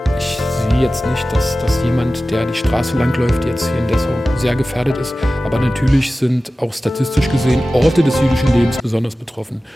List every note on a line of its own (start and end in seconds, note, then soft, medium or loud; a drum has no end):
0.00 1.69 C3 medium
0.00 0.06 F4 medium
0.00 0.07 A4 medium
0.00 0.39 C5 medium
0.06 0.32 F1 medium
0.06 0.36 F4 medium
0.06 0.36 A4 medium
0.06 0.36 D5 medium
0.06 kick medium
0.38 0.65 F1 medium
0.38 0.68 F4 medium
0.38 0.68 A4 medium
0.38 0.69 C5 medium
0.38 0.53 D5 medium
0.55 0.70 E5 medium
0.70 0.97 F1 medium
0.70 1.00 F4 medium
0.70 1.01 A4 medium
0.70 1.01 C5 medium
0.70 1.11 F5 medium
0.70 kick medium
1.03 1.30 F1 medium
1.03 1.33 F4 medium
1.03 1.33 A4 medium
1.03 1.33 B4 medium
1.14 1.34 A5 medium
1.35 1.62 F1 medium
1.35 1.65 F4 medium
1.35 1.66 A4 medium
1.35 1.66 C5 loud
1.35 1.96 C6 medium
1.35 kick medium
1.68 2.47 E1 medium
1.68 2.61 E3 medium
1.68 2.28 E4 medium
1.68 2.28 A4 medium
1.68 2.28 C5 medium
1.68 kick medium
2.32 2.62 E4 medium
2.32 2.63 A4 medium
2.32 2.63 C5 medium
2.65 2.91 E2 medium
2.65 2.95 E4 medium
2.65 2.95 A4 medium
2.65 2.95 B4 medium
2.65 kick medium
2.96 3.23 E2 medium
2.96 3.27 E4 medium
2.96 3.27 A4 medium
2.96 3.27 B4 medium
3.29 3.56 E2 medium
3.29 3.59 E4 medium
3.29 3.59 A4 medium
3.29 3.59 C5 medium
3.29 kick loud
3.61 3.88 E2 medium
3.61 3.91 E4 medium
3.61 3.91 A4 medium
3.61 3.91 C5 medium
3.92 4.20 E2 medium
3.92 4.23 E4 medium
3.92 4.23 A4 medium
3.92 4.24 C5 loud
3.92 kick medium
4.25 5.06 G1 medium
4.25 5.19 G2 medium
4.25 5.19 D3 medium
4.25 4.86 D4 medium
4.25 4.86 G4 medium
4.25 4.86 B4 medium
4.25 kick medium
4.90 5.20 D4 medium
4.90 5.21 G4 medium
4.90 5.21 A4 medium
5.22 5.50 G1 medium
5.22 5.53 D4 medium
5.22 5.53 G4 medium
5.22 5.53 B4 medium
5.22 kick medium
5.55 5.82 G1 medium
5.55 5.85 D4 medium
5.55 5.85 G4 medium
5.55 5.86 B4 medium
5.87 kick medium
5.87 crash medium
6.85 7.16 A3 medium
6.85 8.19 A4 medium
7.16 7.44 F1 medium
7.16 7.49 F3 medium
7.16 7.50 G3 medium
7.16 8.10 G3 soft
7.16 7.50 A3 medium
7.16 8.11 A3 soft
7.16 7.50 C4 medium
7.16 8.11 F4 medium
7.16 8.80 G4 medium
7.16 7.48 A4 medium
7.16 8.80 C5 medium
7.16 7.49 C5 medium
7.16 8.80 G5 medium
7.16 8.80 A5 medium
7.16 kick loud
7.16 crash medium
7.49 7.90 F1 medium
7.49 7.81 G3 soft
7.49 7.81 C4 soft
7.49 7.82 A4 medium
7.49 7.82 C5 soft
7.49 closed hi-hat medium
7.49 floor tom medium
7.82 8.14 F3 medium
7.82 8.15 G3 medium
7.82 8.14 A3 medium
7.82 8.14 C4 medium
7.82 8.12 A4 medium
7.82 8.14 C5 medium
7.82 kick medium
7.82 snare loud
7.82 closed hi-hat medium
8.13 8.41 F1 medium
8.13 8.45 G3 soft
8.13 8.45 C4 medium
8.13 8.46 C4 soft
8.13 8.46 A4 medium
8.13 8.44 C5 medium
8.13 8.47 C5 soft
8.13 closed hi-hat medium
8.31 floor tom medium
8.46 8.74 F1 medium
8.46 8.75 G3 soft
8.46 8.79 G3 medium
8.46 8.76 A3 soft
8.46 8.77 C4 medium
8.46 8.79 C4 medium
8.46 8.76 F4 soft
8.46 8.77 A4 medium
8.46 8.80 C5 medium
8.46 8.78 C5 medium
8.46 kick loud
8.46 closed hi-hat medium